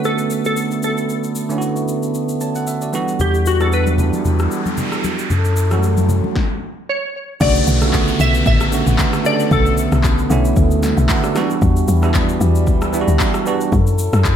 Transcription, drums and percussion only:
0.04 shaker medium
0.18 shaker medium
0.30 shaker medium
0.45 shaker medium
0.57 shaker medium
0.71 shaker medium
0.83 shaker medium
0.98 shaker medium
1.09 shaker medium
1.24 shaker soft
1.35 shaker loud
1.50 shaker soft
1.62 shaker medium
1.76 shaker soft
1.88 shaker medium
2.03 shaker soft
2.14 shaker medium
2.29 shaker medium
2.41 shaker medium
2.55 shaker medium
2.67 shaker medium
2.82 shaker medium
2.93 shaker medium
3.08 shaker medium
3.20 low conga medium
3.20 shaker medium
3.34 shaker medium
3.46 shaker loud
3.60 cross-stick medium
3.60 shaker medium
3.72 shaker medium
3.87 high conga medium
3.87 shaker soft
3.98 low conga medium
3.98 shaker medium
4.13 high conga medium
4.13 shaker medium
4.25 low conga medium
4.25 shaker medium
4.39 cross-stick medium
4.39 shaker medium
4.51 shaker medium
4.66 high conga medium
4.66 shaker medium
4.78 low conga medium
4.78 shaker medium
4.92 cross-stick loud
4.92 shaker medium
5.04 high conga medium
5.04 shaker medium
5.19 shaker medium
5.30 low conga medium
5.30 shaker medium
5.45 shaker medium
5.57 shaker loud
5.71 cross-stick medium
5.71 shaker medium
5.83 shaker medium
5.97 high conga medium
5.97 shaker soft
6.09 low conga medium
6.09 shaker medium
6.24 high conga medium
6.36 kick loud
6.36 snare medium
7.41 kick loud
7.41 crash loud
7.41 shaker medium
7.55 shaker medium
7.67 shaker loud
7.82 cross-stick medium
7.82 shaker medium
7.93 kick loud
7.93 clap loud
7.93 shaker medium
8.08 shaker medium
8.20 shaker medium
8.34 shaker medium
8.46 kick loud
8.46 shaker medium
8.60 cross-stick loud
8.60 shaker medium
8.72 shaker loud
8.87 shaker medium
8.99 kick loud
8.99 clap loud
8.99 shaker loud
9.13 cross-stick loud
9.13 shaker medium
9.25 shaker medium
9.40 shaker medium
9.51 kick loud
9.51 shaker medium
9.66 shaker medium
9.78 shaker loud
9.92 cross-stick medium
9.92 shaker medium
10.04 kick loud
10.04 clap loud
10.04 shaker medium
10.18 shaker medium
10.30 shaker medium
10.45 shaker medium
10.57 kick loud
10.57 shaker medium
10.71 shaker medium
10.83 snare medium
10.83 shaker loud
10.97 shaker medium
11.09 kick loud
11.09 clap loud
11.09 shaker medium
11.24 cross-stick loud
11.24 shaker medium
11.36 cross-stick loud
11.36 snare medium
11.36 shaker medium
11.50 shaker medium
11.62 kick loud
11.62 shaker medium
11.76 shaker medium
11.88 shaker loud
12.03 cross-stick medium
12.03 shaker medium
12.14 kick loud
12.14 clap loud
12.14 shaker medium
12.29 shaker medium
12.41 shaker medium
12.55 shaker medium
12.67 kick loud
12.67 shaker medium
12.81 cross-stick loud
12.81 shaker medium
12.93 shaker loud
13.08 shaker medium
13.20 kick loud
13.20 clap loud
13.20 shaker loud
13.34 cross-stick loud
13.34 shaker medium
13.46 shaker medium
13.61 shaker medium
13.72 kick loud
13.72 shaker medium
13.87 shaker medium
13.99 shaker loud
14.13 cross-stick loud
14.13 shaker medium
14.25 kick loud
14.25 clap loud
14.25 shaker medium

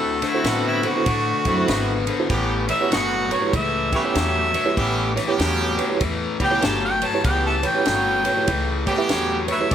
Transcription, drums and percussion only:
0.22 snare soft
0.22 ride medium
0.44 snare medium
0.44 ride medium
0.83 ride medium
1.06 kick loud
1.06 ride medium
1.45 kick medium
1.45 ride medium
1.68 snare loud
1.68 ride medium
2.07 ride medium
2.30 kick loud
2.30 ride medium
2.69 ride medium
2.92 snare loud
2.92 ride medium
3.31 ride medium
3.53 kick loud
3.53 ride medium
3.93 kick medium
3.93 ride medium
4.15 snare loud
4.15 ride medium
4.54 ride medium
4.77 kick loud
4.77 ride medium
5.17 snare soft
5.17 ride medium
5.40 snare loud
5.40 ride medium
5.79 ride medium
6.01 kick loud
6.01 ride medium
6.40 kick medium
6.40 ride medium
6.62 snare loud
6.62 ride medium
7.02 ride medium
7.24 kick loud
7.24 ride medium
7.63 ride medium
7.86 snare loud
7.86 ride medium
8.25 ride medium
8.48 kick loud
8.48 ride medium
8.87 kick medium
8.87 ride medium
9.09 snare loud
9.09 ride medium
9.48 ride medium
9.71 kick loud
9.71 ride medium

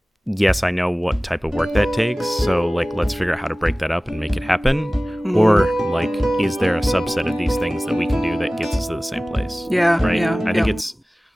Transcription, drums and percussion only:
0.48 kick medium
1.12 kick medium
1.75 kick medium
2.39 kick medium
3.02 kick medium
3.66 kick medium
4.30 kick medium
4.93 kick medium
5.57 kick medium
6.20 kick medium
6.83 kick medium
7.46 kick medium
8.10 kick medium
8.73 kick medium
9.36 kick medium
9.99 kick medium
10.63 kick medium

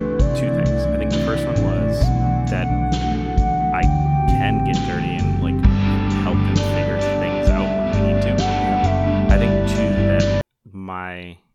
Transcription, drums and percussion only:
0.19 kick medium
0.19 closed hi-hat medium
0.66 closed hi-hat soft
1.10 snare medium
1.10 closed hi-hat medium
1.56 closed hi-hat soft
2.01 kick loud
2.01 closed hi-hat medium
2.47 closed hi-hat soft
2.92 snare loud
2.92 closed hi-hat medium
3.37 kick medium
3.37 closed hi-hat medium
3.83 kick medium
3.83 closed hi-hat medium
4.28 kick medium
4.28 closed hi-hat soft
4.73 snare medium
4.73 closed hi-hat medium
5.19 closed hi-hat soft
5.64 kick loud
5.64 crash loud
6.10 closed hi-hat soft
6.55 snare loud
6.55 closed hi-hat medium
6.55 tambourine medium
7.01 closed hi-hat medium
7.47 kick medium
7.47 closed hi-hat medium
7.93 closed hi-hat soft
8.38 snare loud
8.38 closed hi-hat medium
8.38 tambourine medium
8.84 closed hi-hat soft
9.29 kick loud
9.29 closed hi-hat medium
9.75 closed hi-hat medium
10.20 snare loud
10.20 closed hi-hat medium
10.20 tambourine medium

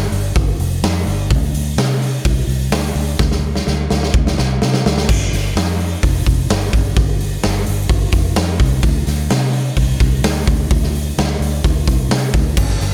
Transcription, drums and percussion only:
0.12 open hi-hat medium
0.35 kick loud
0.35 open hi-hat medium
0.60 open hi-hat medium
0.83 snare loud
0.83 open hi-hat medium
1.07 open hi-hat medium
1.30 kick loud
1.30 open hi-hat medium
1.54 open hi-hat medium
1.78 snare loud
1.78 open hi-hat medium
2.02 open hi-hat medium
2.25 kick loud
2.25 open hi-hat medium
2.49 open hi-hat medium
2.72 snare loud
2.72 open hi-hat loud
2.96 open hi-hat medium
3.19 kick loud
3.19 snare medium
3.32 snare medium
3.56 snare medium
3.67 snare medium
3.90 snare medium
4.03 snare medium
4.14 kick loud
4.27 snare medium
4.38 snare medium
4.62 snare loud
4.74 snare medium
4.86 snare loud
4.98 snare medium
5.09 kick loud
5.09 crash loud
5.22 snare soft
5.33 snare soft
5.33 open hi-hat medium
5.56 snare loud
5.56 open hi-hat medium
5.80 open hi-hat medium
6.03 kick medium
6.03 open hi-hat medium
6.26 kick medium
6.26 open hi-hat medium
6.50 snare loud
6.50 open hi-hat medium
6.73 kick loud
6.73 open hi-hat medium
6.97 kick loud
6.97 open hi-hat medium
7.20 open hi-hat medium
7.43 snare loud
7.43 open hi-hat medium
7.66 open hi-hat medium
7.89 kick loud
7.89 open hi-hat medium
8.12 kick medium
8.12 open hi-hat medium
8.36 snare loud
8.36 open hi-hat medium
8.59 kick medium
8.59 open hi-hat medium
8.83 kick loud
8.83 open hi-hat medium
9.07 snare soft
9.07 open hi-hat medium
9.30 snare loud
9.30 open hi-hat medium
9.53 open hi-hat medium
9.76 kick medium
9.76 open hi-hat loud
10.00 kick medium
10.00 open hi-hat medium
10.24 snare loud
10.24 open hi-hat medium
10.47 kick loud
10.47 open hi-hat medium
10.71 kick loud
10.71 open hi-hat medium
10.84 snare soft
10.95 open hi-hat medium
11.18 snare loud
11.18 open hi-hat medium
11.42 open hi-hat medium
11.64 kick medium
11.64 open hi-hat medium
11.88 kick medium
11.88 open hi-hat medium
12.11 snare loud
12.11 open hi-hat medium
12.34 kick loud
12.34 open hi-hat medium
12.57 kick loud
12.57 crash loud
12.70 snare soft
12.81 snare soft
12.81 open hi-hat medium

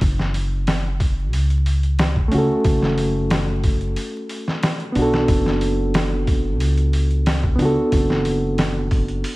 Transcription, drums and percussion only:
0.01 kick loud
0.01 open hi-hat medium
0.19 snare soft
0.34 open hi-hat medium
0.67 snare loud
0.67 open hi-hat medium
1.00 kick medium
1.00 open hi-hat medium
1.33 open hi-hat medium
1.50 closed hi-hat soft
1.66 open hi-hat medium
1.83 closed hi-hat soft
1.99 snare loud
1.99 open hi-hat medium
2.16 kick medium
2.32 open hi-hat medium
2.64 kick loud
2.64 open hi-hat medium
2.82 snare soft
2.98 open hi-hat medium
3.30 snare loud
3.30 open hi-hat medium
3.64 kick medium
3.64 open hi-hat medium
3.81 closed hi-hat soft
3.96 open hi-hat medium
4.29 open hi-hat medium
4.48 snare soft
4.63 snare loud
4.63 open hi-hat medium
4.80 closed hi-hat soft
4.95 open hi-hat medium
5.14 snare soft
5.28 kick loud
5.28 open hi-hat medium
5.46 snare soft
5.61 open hi-hat medium
5.94 snare loud
5.94 open hi-hat medium
6.27 kick medium
6.27 open hi-hat medium
6.60 open hi-hat medium
6.77 closed hi-hat soft
6.93 open hi-hat medium
7.11 closed hi-hat soft
7.26 snare loud
7.26 open hi-hat medium
7.43 kick medium
7.59 open hi-hat medium
7.92 kick loud
7.92 open hi-hat medium
8.10 snare soft
8.25 open hi-hat medium
8.58 snare loud
8.58 open hi-hat medium
8.91 kick medium
8.91 open hi-hat medium
9.08 closed hi-hat soft
9.24 open hi-hat medium

